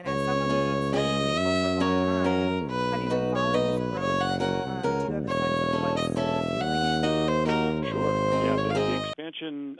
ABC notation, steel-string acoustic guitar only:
X:1
M:3/4
L:1/8
Q:"Swing" 1/4=138
K:Gblyd
V:1 name="Steel-string acoustic guitar"
z2 [DFA] z [DFA] z | z2 [DGB] z [DGB] z | z2 [EG_c] z [EGc] z | z2 [DGB] z [DGB] z |
z2 [^C=E=A] z [CEA] z | z2 [B,EG] z [B,EG] z | z2 [CEA] z [CEA] z |]